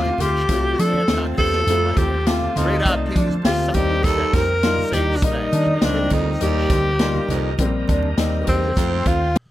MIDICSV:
0, 0, Header, 1, 8, 480
1, 0, Start_track
1, 0, Tempo, 591133
1, 1362, Time_signature, 4, 2, 24, 8
1, 7612, End_track
2, 0, Start_track
2, 0, Title_t, "Tonewheel organ"
2, 0, Program_c, 0, 16
2, 0, Note_on_c, 0, 65, 59
2, 0, Note_on_c, 0, 69, 55
2, 0, Note_on_c, 0, 72, 56
2, 0, Note_on_c, 0, 81, 66
2, 3008, Note_off_c, 0, 72, 0
2, 3010, Note_off_c, 0, 65, 0
2, 3010, Note_off_c, 0, 81, 0
2, 3011, Note_off_c, 0, 69, 0
2, 3041, Note_on_c, 0, 70, 66
2, 3044, Note_on_c, 0, 67, 75
2, 3046, Note_on_c, 0, 82, 73
2, 3050, Note_on_c, 0, 75, 66
2, 7088, Note_off_c, 0, 70, 0
2, 7089, Note_off_c, 0, 67, 0
2, 7090, Note_off_c, 0, 82, 0
2, 7092, Note_off_c, 0, 75, 0
2, 7120, Note_on_c, 0, 69, 60
2, 7122, Note_on_c, 0, 72, 57
2, 7123, Note_on_c, 0, 84, 70
2, 7125, Note_on_c, 0, 77, 54
2, 7612, Note_off_c, 0, 69, 0
2, 7612, Note_off_c, 0, 72, 0
2, 7612, Note_off_c, 0, 77, 0
2, 7612, Note_off_c, 0, 84, 0
2, 7612, End_track
3, 0, Start_track
3, 0, Title_t, "Tenor saxophone"
3, 0, Program_c, 1, 66
3, 0, Note_on_c, 1, 65, 95
3, 171, Note_on_c, 1, 67, 101
3, 183, Note_off_c, 1, 65, 0
3, 647, Note_on_c, 1, 69, 106
3, 659, Note_off_c, 1, 67, 0
3, 983, Note_off_c, 1, 69, 0
3, 1121, Note_on_c, 1, 69, 108
3, 1603, Note_on_c, 1, 67, 91
3, 1615, Note_off_c, 1, 69, 0
3, 1846, Note_on_c, 1, 65, 92
3, 1858, Note_off_c, 1, 67, 0
3, 2092, Note_on_c, 1, 63, 85
3, 2104, Note_off_c, 1, 65, 0
3, 2589, Note_off_c, 1, 63, 0
3, 2804, Note_on_c, 1, 65, 96
3, 3043, Note_on_c, 1, 67, 97
3, 3055, Note_off_c, 1, 65, 0
3, 3275, Note_on_c, 1, 69, 111
3, 3287, Note_off_c, 1, 67, 0
3, 3528, Note_on_c, 1, 70, 111
3, 3540, Note_off_c, 1, 69, 0
3, 4004, Note_on_c, 1, 67, 95
3, 4017, Note_off_c, 1, 70, 0
3, 4190, Note_on_c, 1, 62, 70
3, 4202, Note_off_c, 1, 67, 0
3, 4256, Note_on_c, 1, 63, 92
3, 4268, Note_off_c, 1, 62, 0
3, 4742, Note_on_c, 1, 62, 89
3, 4755, Note_off_c, 1, 63, 0
3, 4981, Note_on_c, 1, 63, 86
3, 4993, Note_off_c, 1, 62, 0
3, 5212, Note_off_c, 1, 63, 0
3, 5218, Note_on_c, 1, 67, 98
3, 6137, Note_off_c, 1, 67, 0
3, 6890, Note_on_c, 1, 60, 85
3, 7365, Note_on_c, 1, 65, 99
3, 7377, Note_off_c, 1, 60, 0
3, 7612, Note_off_c, 1, 65, 0
3, 7612, End_track
4, 0, Start_track
4, 0, Title_t, "Clean electric guitar"
4, 0, Program_c, 2, 27
4, 171, Note_on_c, 2, 65, 68
4, 319, Note_off_c, 2, 65, 0
4, 644, Note_on_c, 2, 62, 68
4, 794, Note_off_c, 2, 62, 0
4, 888, Note_on_c, 2, 60, 78
4, 1337, Note_off_c, 2, 60, 0
4, 1602, Note_on_c, 2, 60, 84
4, 1753, Note_off_c, 2, 60, 0
4, 1844, Note_on_c, 2, 67, 76
4, 1995, Note_off_c, 2, 67, 0
4, 2079, Note_on_c, 2, 65, 75
4, 2231, Note_off_c, 2, 65, 0
4, 2560, Note_on_c, 2, 62, 66
4, 2712, Note_off_c, 2, 62, 0
4, 2803, Note_on_c, 2, 60, 82
4, 3254, Note_off_c, 2, 60, 0
4, 3522, Note_on_c, 2, 60, 86
4, 3673, Note_off_c, 2, 60, 0
4, 3760, Note_on_c, 2, 65, 76
4, 3912, Note_off_c, 2, 65, 0
4, 4006, Note_on_c, 2, 63, 73
4, 4156, Note_off_c, 2, 63, 0
4, 4489, Note_on_c, 2, 62, 75
4, 4638, Note_off_c, 2, 62, 0
4, 4727, Note_on_c, 2, 60, 78
4, 5176, Note_off_c, 2, 60, 0
4, 5443, Note_on_c, 2, 60, 87
4, 5594, Note_off_c, 2, 60, 0
4, 5686, Note_on_c, 2, 65, 75
4, 5836, Note_off_c, 2, 65, 0
4, 5928, Note_on_c, 2, 63, 74
4, 6077, Note_off_c, 2, 63, 0
4, 6406, Note_on_c, 2, 62, 70
4, 6555, Note_off_c, 2, 62, 0
4, 6650, Note_on_c, 2, 60, 81
4, 7097, Note_off_c, 2, 60, 0
4, 7361, Note_on_c, 2, 60, 82
4, 7511, Note_off_c, 2, 60, 0
4, 7612, End_track
5, 0, Start_track
5, 0, Title_t, "Upright piano"
5, 0, Program_c, 3, 0
5, 0, Note_on_c, 3, 57, 73
5, 0, Note_on_c, 3, 60, 65
5, 0, Note_on_c, 3, 65, 72
5, 291, Note_off_c, 3, 60, 0
5, 292, Note_off_c, 3, 57, 0
5, 294, Note_off_c, 3, 65, 0
5, 405, Note_on_c, 3, 57, 71
5, 406, Note_on_c, 3, 60, 68
5, 407, Note_on_c, 3, 65, 82
5, 773, Note_off_c, 3, 57, 0
5, 774, Note_off_c, 3, 60, 0
5, 775, Note_off_c, 3, 65, 0
5, 883, Note_on_c, 3, 57, 71
5, 886, Note_on_c, 3, 60, 66
5, 888, Note_on_c, 3, 63, 61
5, 937, Note_off_c, 3, 63, 0
5, 940, Note_on_c, 3, 65, 74
5, 1253, Note_off_c, 3, 57, 0
5, 1254, Note_off_c, 3, 60, 0
5, 1281, Note_off_c, 3, 65, 0
5, 1366, Note_on_c, 3, 60, 63
5, 1367, Note_on_c, 3, 57, 75
5, 1369, Note_on_c, 3, 65, 82
5, 1734, Note_off_c, 3, 60, 0
5, 1735, Note_off_c, 3, 57, 0
5, 1736, Note_off_c, 3, 65, 0
5, 1841, Note_on_c, 3, 57, 75
5, 1841, Note_on_c, 3, 60, 65
5, 1847, Note_on_c, 3, 65, 77
5, 2212, Note_off_c, 3, 57, 0
5, 2212, Note_off_c, 3, 60, 0
5, 2215, Note_off_c, 3, 65, 0
5, 2328, Note_on_c, 3, 60, 64
5, 2329, Note_on_c, 3, 57, 71
5, 2330, Note_on_c, 3, 74, 78
5, 2696, Note_off_c, 3, 57, 0
5, 2696, Note_off_c, 3, 60, 0
5, 2696, Note_off_c, 3, 74, 0
5, 2805, Note_on_c, 3, 57, 73
5, 2806, Note_on_c, 3, 60, 64
5, 2807, Note_on_c, 3, 67, 86
5, 3044, Note_off_c, 3, 57, 0
5, 3044, Note_off_c, 3, 60, 0
5, 3045, Note_off_c, 3, 67, 0
5, 3050, Note_on_c, 3, 58, 69
5, 3052, Note_on_c, 3, 55, 76
5, 3053, Note_on_c, 3, 63, 79
5, 3622, Note_off_c, 3, 58, 0
5, 3624, Note_off_c, 3, 55, 0
5, 3624, Note_off_c, 3, 63, 0
5, 3767, Note_on_c, 3, 58, 66
5, 3769, Note_on_c, 3, 54, 59
5, 3772, Note_on_c, 3, 63, 84
5, 3818, Note_off_c, 3, 54, 0
5, 3819, Note_on_c, 3, 55, 71
5, 4135, Note_off_c, 3, 58, 0
5, 4138, Note_off_c, 3, 63, 0
5, 4161, Note_off_c, 3, 55, 0
5, 4250, Note_on_c, 3, 55, 73
5, 4250, Note_on_c, 3, 58, 68
5, 4255, Note_on_c, 3, 63, 83
5, 4617, Note_off_c, 3, 55, 0
5, 4617, Note_off_c, 3, 58, 0
5, 4619, Note_off_c, 3, 63, 0
5, 4730, Note_on_c, 3, 54, 60
5, 4732, Note_on_c, 3, 58, 70
5, 4732, Note_on_c, 3, 63, 83
5, 4779, Note_off_c, 3, 54, 0
5, 4781, Note_on_c, 3, 55, 73
5, 5097, Note_off_c, 3, 63, 0
5, 5098, Note_off_c, 3, 58, 0
5, 5122, Note_off_c, 3, 55, 0
5, 5202, Note_on_c, 3, 55, 73
5, 5203, Note_on_c, 3, 58, 71
5, 5204, Note_on_c, 3, 63, 80
5, 5572, Note_off_c, 3, 55, 0
5, 5573, Note_off_c, 3, 58, 0
5, 5574, Note_off_c, 3, 63, 0
5, 5684, Note_on_c, 3, 55, 74
5, 5688, Note_on_c, 3, 58, 72
5, 5691, Note_on_c, 3, 63, 79
5, 6053, Note_off_c, 3, 55, 0
5, 6055, Note_off_c, 3, 58, 0
5, 6057, Note_off_c, 3, 63, 0
5, 6163, Note_on_c, 3, 55, 87
5, 6163, Note_on_c, 3, 58, 80
5, 6168, Note_on_c, 3, 60, 100
5, 6532, Note_off_c, 3, 58, 0
5, 6533, Note_off_c, 3, 55, 0
5, 6535, Note_off_c, 3, 60, 0
5, 6638, Note_on_c, 3, 55, 82
5, 6643, Note_on_c, 3, 58, 74
5, 6646, Note_on_c, 3, 63, 98
5, 7010, Note_off_c, 3, 55, 0
5, 7012, Note_off_c, 3, 58, 0
5, 7014, Note_off_c, 3, 63, 0
5, 7119, Note_on_c, 3, 60, 63
5, 7120, Note_on_c, 3, 57, 66
5, 7123, Note_on_c, 3, 65, 73
5, 7490, Note_off_c, 3, 60, 0
5, 7491, Note_off_c, 3, 57, 0
5, 7492, Note_off_c, 3, 65, 0
5, 7612, End_track
6, 0, Start_track
6, 0, Title_t, "Baritone saxophone"
6, 0, Program_c, 4, 67
6, 1124, Note_on_c, 4, 43, 80
6, 1315, Note_off_c, 4, 43, 0
6, 1367, Note_on_c, 4, 41, 78
6, 1703, Note_off_c, 4, 41, 0
6, 2089, Note_on_c, 4, 41, 74
6, 2278, Note_off_c, 4, 41, 0
6, 3048, Note_on_c, 4, 39, 70
6, 3238, Note_off_c, 4, 39, 0
6, 3286, Note_on_c, 4, 39, 99
6, 3623, Note_off_c, 4, 39, 0
6, 4964, Note_on_c, 4, 41, 81
6, 5155, Note_off_c, 4, 41, 0
6, 5207, Note_on_c, 4, 39, 84
6, 5543, Note_off_c, 4, 39, 0
6, 5926, Note_on_c, 4, 41, 72
6, 6116, Note_off_c, 4, 41, 0
6, 6880, Note_on_c, 4, 43, 68
6, 7072, Note_off_c, 4, 43, 0
6, 7122, Note_on_c, 4, 41, 96
6, 7460, Note_off_c, 4, 41, 0
6, 7612, End_track
7, 0, Start_track
7, 0, Title_t, "Fingered electric bass"
7, 0, Program_c, 5, 33
7, 157, Note_on_c, 5, 38, 77
7, 356, Note_off_c, 5, 38, 0
7, 396, Note_on_c, 5, 36, 93
7, 595, Note_off_c, 5, 36, 0
7, 642, Note_on_c, 5, 53, 94
7, 839, Note_off_c, 5, 53, 0
7, 876, Note_on_c, 5, 39, 89
7, 1075, Note_off_c, 5, 39, 0
7, 1122, Note_on_c, 5, 40, 89
7, 1319, Note_off_c, 5, 40, 0
7, 1355, Note_on_c, 5, 41, 98
7, 1555, Note_off_c, 5, 41, 0
7, 1600, Note_on_c, 5, 39, 88
7, 1995, Note_off_c, 5, 39, 0
7, 2077, Note_on_c, 5, 38, 93
7, 2276, Note_off_c, 5, 38, 0
7, 2318, Note_on_c, 5, 36, 89
7, 2517, Note_off_c, 5, 36, 0
7, 2565, Note_on_c, 5, 53, 86
7, 2761, Note_off_c, 5, 53, 0
7, 2801, Note_on_c, 5, 38, 92
7, 2999, Note_off_c, 5, 38, 0
7, 3043, Note_on_c, 5, 39, 98
7, 3437, Note_off_c, 5, 39, 0
7, 3522, Note_on_c, 5, 41, 92
7, 3917, Note_off_c, 5, 41, 0
7, 4003, Note_on_c, 5, 39, 76
7, 4243, Note_off_c, 5, 39, 0
7, 4243, Note_on_c, 5, 34, 93
7, 4440, Note_off_c, 5, 34, 0
7, 4487, Note_on_c, 5, 51, 95
7, 4682, Note_off_c, 5, 51, 0
7, 4729, Note_on_c, 5, 37, 92
7, 4924, Note_off_c, 5, 37, 0
7, 4964, Note_on_c, 5, 38, 85
7, 5160, Note_off_c, 5, 38, 0
7, 5199, Note_on_c, 5, 39, 104
7, 5398, Note_off_c, 5, 39, 0
7, 5442, Note_on_c, 5, 38, 88
7, 5836, Note_off_c, 5, 38, 0
7, 5921, Note_on_c, 5, 36, 74
7, 6119, Note_off_c, 5, 36, 0
7, 6159, Note_on_c, 5, 34, 96
7, 6357, Note_off_c, 5, 34, 0
7, 6405, Note_on_c, 5, 39, 72
7, 6601, Note_off_c, 5, 39, 0
7, 6639, Note_on_c, 5, 39, 89
7, 6837, Note_off_c, 5, 39, 0
7, 6881, Note_on_c, 5, 40, 80
7, 7078, Note_off_c, 5, 40, 0
7, 7120, Note_on_c, 5, 41, 95
7, 7317, Note_off_c, 5, 41, 0
7, 7355, Note_on_c, 5, 39, 88
7, 7612, Note_off_c, 5, 39, 0
7, 7612, End_track
8, 0, Start_track
8, 0, Title_t, "Drums"
8, 44, Note_on_c, 9, 63, 65
8, 125, Note_off_c, 9, 63, 0
8, 149, Note_on_c, 9, 62, 31
8, 149, Note_on_c, 9, 63, 72
8, 149, Note_on_c, 9, 64, 74
8, 164, Note_on_c, 9, 42, 77
8, 230, Note_off_c, 9, 62, 0
8, 230, Note_off_c, 9, 63, 0
8, 230, Note_off_c, 9, 64, 0
8, 245, Note_off_c, 9, 42, 0
8, 391, Note_on_c, 9, 62, 26
8, 395, Note_on_c, 9, 42, 81
8, 398, Note_on_c, 9, 36, 93
8, 472, Note_off_c, 9, 62, 0
8, 476, Note_off_c, 9, 42, 0
8, 479, Note_off_c, 9, 36, 0
8, 634, Note_on_c, 9, 62, 32
8, 644, Note_on_c, 9, 42, 65
8, 715, Note_off_c, 9, 62, 0
8, 725, Note_off_c, 9, 42, 0
8, 760, Note_on_c, 9, 63, 58
8, 841, Note_off_c, 9, 63, 0
8, 876, Note_on_c, 9, 38, 105
8, 878, Note_on_c, 9, 42, 74
8, 878, Note_on_c, 9, 62, 31
8, 878, Note_on_c, 9, 63, 70
8, 957, Note_off_c, 9, 38, 0
8, 959, Note_off_c, 9, 42, 0
8, 959, Note_off_c, 9, 62, 0
8, 959, Note_off_c, 9, 63, 0
8, 1116, Note_on_c, 9, 46, 46
8, 1117, Note_on_c, 9, 63, 47
8, 1117, Note_on_c, 9, 64, 60
8, 1122, Note_on_c, 9, 36, 78
8, 1197, Note_off_c, 9, 46, 0
8, 1198, Note_off_c, 9, 63, 0
8, 1198, Note_off_c, 9, 64, 0
8, 1203, Note_off_c, 9, 36, 0
8, 1240, Note_on_c, 9, 38, 30
8, 1321, Note_off_c, 9, 38, 0
8, 1354, Note_on_c, 9, 64, 65
8, 1359, Note_on_c, 9, 42, 77
8, 1435, Note_off_c, 9, 64, 0
8, 1440, Note_off_c, 9, 42, 0
8, 1598, Note_on_c, 9, 36, 97
8, 1598, Note_on_c, 9, 42, 67
8, 1601, Note_on_c, 9, 63, 66
8, 1679, Note_off_c, 9, 36, 0
8, 1679, Note_off_c, 9, 42, 0
8, 1682, Note_off_c, 9, 63, 0
8, 1837, Note_on_c, 9, 62, 28
8, 1839, Note_on_c, 9, 42, 78
8, 1843, Note_on_c, 9, 38, 101
8, 1919, Note_off_c, 9, 62, 0
8, 1921, Note_off_c, 9, 42, 0
8, 1924, Note_off_c, 9, 38, 0
8, 1967, Note_on_c, 9, 63, 61
8, 2048, Note_off_c, 9, 63, 0
8, 2080, Note_on_c, 9, 62, 34
8, 2080, Note_on_c, 9, 63, 70
8, 2080, Note_on_c, 9, 64, 75
8, 2084, Note_on_c, 9, 42, 76
8, 2161, Note_off_c, 9, 62, 0
8, 2161, Note_off_c, 9, 63, 0
8, 2161, Note_off_c, 9, 64, 0
8, 2165, Note_off_c, 9, 42, 0
8, 2319, Note_on_c, 9, 36, 89
8, 2320, Note_on_c, 9, 42, 75
8, 2400, Note_off_c, 9, 36, 0
8, 2401, Note_off_c, 9, 42, 0
8, 2559, Note_on_c, 9, 62, 32
8, 2565, Note_on_c, 9, 36, 87
8, 2566, Note_on_c, 9, 42, 66
8, 2640, Note_off_c, 9, 62, 0
8, 2646, Note_off_c, 9, 36, 0
8, 2647, Note_off_c, 9, 42, 0
8, 2674, Note_on_c, 9, 63, 59
8, 2756, Note_off_c, 9, 63, 0
8, 2798, Note_on_c, 9, 62, 31
8, 2798, Note_on_c, 9, 63, 64
8, 2799, Note_on_c, 9, 38, 104
8, 2801, Note_on_c, 9, 42, 74
8, 2879, Note_off_c, 9, 62, 0
8, 2879, Note_off_c, 9, 63, 0
8, 2881, Note_off_c, 9, 38, 0
8, 2882, Note_off_c, 9, 42, 0
8, 3035, Note_on_c, 9, 42, 68
8, 3039, Note_on_c, 9, 62, 29
8, 3039, Note_on_c, 9, 63, 45
8, 3039, Note_on_c, 9, 64, 63
8, 3043, Note_on_c, 9, 36, 78
8, 3116, Note_off_c, 9, 42, 0
8, 3120, Note_off_c, 9, 62, 0
8, 3120, Note_off_c, 9, 63, 0
8, 3120, Note_off_c, 9, 64, 0
8, 3124, Note_off_c, 9, 36, 0
8, 3273, Note_on_c, 9, 62, 30
8, 3273, Note_on_c, 9, 64, 69
8, 3282, Note_on_c, 9, 36, 117
8, 3284, Note_on_c, 9, 42, 77
8, 3355, Note_off_c, 9, 62, 0
8, 3355, Note_off_c, 9, 64, 0
8, 3364, Note_off_c, 9, 36, 0
8, 3365, Note_off_c, 9, 42, 0
8, 3519, Note_on_c, 9, 42, 75
8, 3520, Note_on_c, 9, 36, 104
8, 3520, Note_on_c, 9, 63, 60
8, 3525, Note_on_c, 9, 38, 34
8, 3600, Note_off_c, 9, 42, 0
8, 3601, Note_off_c, 9, 36, 0
8, 3601, Note_off_c, 9, 63, 0
8, 3607, Note_off_c, 9, 38, 0
8, 3759, Note_on_c, 9, 42, 73
8, 3762, Note_on_c, 9, 38, 106
8, 3840, Note_off_c, 9, 42, 0
8, 3843, Note_off_c, 9, 38, 0
8, 3885, Note_on_c, 9, 63, 64
8, 3966, Note_off_c, 9, 63, 0
8, 3995, Note_on_c, 9, 63, 72
8, 3995, Note_on_c, 9, 64, 72
8, 4004, Note_on_c, 9, 42, 80
8, 4077, Note_off_c, 9, 63, 0
8, 4077, Note_off_c, 9, 64, 0
8, 4085, Note_off_c, 9, 42, 0
8, 4238, Note_on_c, 9, 62, 28
8, 4240, Note_on_c, 9, 42, 85
8, 4241, Note_on_c, 9, 36, 100
8, 4319, Note_off_c, 9, 62, 0
8, 4322, Note_off_c, 9, 36, 0
8, 4322, Note_off_c, 9, 42, 0
8, 4481, Note_on_c, 9, 62, 33
8, 4487, Note_on_c, 9, 42, 62
8, 4562, Note_off_c, 9, 62, 0
8, 4568, Note_off_c, 9, 42, 0
8, 4600, Note_on_c, 9, 63, 63
8, 4681, Note_off_c, 9, 63, 0
8, 4722, Note_on_c, 9, 38, 100
8, 4723, Note_on_c, 9, 42, 77
8, 4725, Note_on_c, 9, 62, 33
8, 4725, Note_on_c, 9, 63, 69
8, 4803, Note_off_c, 9, 38, 0
8, 4805, Note_off_c, 9, 42, 0
8, 4806, Note_off_c, 9, 62, 0
8, 4806, Note_off_c, 9, 63, 0
8, 4954, Note_on_c, 9, 42, 67
8, 4963, Note_on_c, 9, 62, 30
8, 4963, Note_on_c, 9, 63, 45
8, 4963, Note_on_c, 9, 64, 65
8, 4964, Note_on_c, 9, 36, 80
8, 5036, Note_off_c, 9, 42, 0
8, 5044, Note_off_c, 9, 62, 0
8, 5044, Note_off_c, 9, 63, 0
8, 5044, Note_off_c, 9, 64, 0
8, 5045, Note_off_c, 9, 36, 0
8, 5202, Note_on_c, 9, 42, 76
8, 5202, Note_on_c, 9, 62, 29
8, 5202, Note_on_c, 9, 64, 69
8, 5283, Note_off_c, 9, 62, 0
8, 5283, Note_off_c, 9, 64, 0
8, 5284, Note_off_c, 9, 42, 0
8, 5437, Note_on_c, 9, 42, 67
8, 5440, Note_on_c, 9, 36, 99
8, 5442, Note_on_c, 9, 62, 29
8, 5442, Note_on_c, 9, 63, 64
8, 5444, Note_on_c, 9, 38, 36
8, 5518, Note_off_c, 9, 42, 0
8, 5521, Note_off_c, 9, 36, 0
8, 5523, Note_off_c, 9, 62, 0
8, 5523, Note_off_c, 9, 63, 0
8, 5525, Note_off_c, 9, 38, 0
8, 5677, Note_on_c, 9, 42, 72
8, 5680, Note_on_c, 9, 38, 105
8, 5758, Note_off_c, 9, 42, 0
8, 5761, Note_off_c, 9, 38, 0
8, 5807, Note_on_c, 9, 63, 62
8, 5888, Note_off_c, 9, 63, 0
8, 5916, Note_on_c, 9, 62, 32
8, 5916, Note_on_c, 9, 63, 69
8, 5916, Note_on_c, 9, 64, 75
8, 5928, Note_on_c, 9, 42, 77
8, 5998, Note_off_c, 9, 62, 0
8, 5998, Note_off_c, 9, 63, 0
8, 5998, Note_off_c, 9, 64, 0
8, 6009, Note_off_c, 9, 42, 0
8, 6154, Note_on_c, 9, 62, 28
8, 6160, Note_on_c, 9, 42, 87
8, 6161, Note_on_c, 9, 36, 88
8, 6235, Note_off_c, 9, 62, 0
8, 6241, Note_off_c, 9, 42, 0
8, 6242, Note_off_c, 9, 36, 0
8, 6395, Note_on_c, 9, 62, 33
8, 6406, Note_on_c, 9, 36, 82
8, 6407, Note_on_c, 9, 42, 58
8, 6477, Note_off_c, 9, 62, 0
8, 6487, Note_off_c, 9, 36, 0
8, 6488, Note_off_c, 9, 42, 0
8, 6516, Note_on_c, 9, 63, 65
8, 6598, Note_off_c, 9, 63, 0
8, 6639, Note_on_c, 9, 38, 103
8, 6639, Note_on_c, 9, 62, 32
8, 6639, Note_on_c, 9, 63, 70
8, 6640, Note_on_c, 9, 42, 77
8, 6720, Note_off_c, 9, 38, 0
8, 6720, Note_off_c, 9, 62, 0
8, 6720, Note_off_c, 9, 63, 0
8, 6721, Note_off_c, 9, 42, 0
8, 6877, Note_on_c, 9, 42, 69
8, 6880, Note_on_c, 9, 62, 29
8, 6880, Note_on_c, 9, 63, 46
8, 6880, Note_on_c, 9, 64, 64
8, 6883, Note_on_c, 9, 36, 79
8, 6958, Note_off_c, 9, 42, 0
8, 6961, Note_off_c, 9, 62, 0
8, 6961, Note_off_c, 9, 63, 0
8, 6961, Note_off_c, 9, 64, 0
8, 6965, Note_off_c, 9, 36, 0
8, 7111, Note_on_c, 9, 64, 65
8, 7119, Note_on_c, 9, 42, 79
8, 7120, Note_on_c, 9, 36, 108
8, 7192, Note_off_c, 9, 64, 0
8, 7200, Note_off_c, 9, 42, 0
8, 7202, Note_off_c, 9, 36, 0
8, 7353, Note_on_c, 9, 62, 30
8, 7353, Note_on_c, 9, 63, 61
8, 7354, Note_on_c, 9, 42, 68
8, 7356, Note_on_c, 9, 36, 94
8, 7434, Note_off_c, 9, 62, 0
8, 7434, Note_off_c, 9, 63, 0
8, 7436, Note_off_c, 9, 42, 0
8, 7438, Note_off_c, 9, 36, 0
8, 7612, End_track
0, 0, End_of_file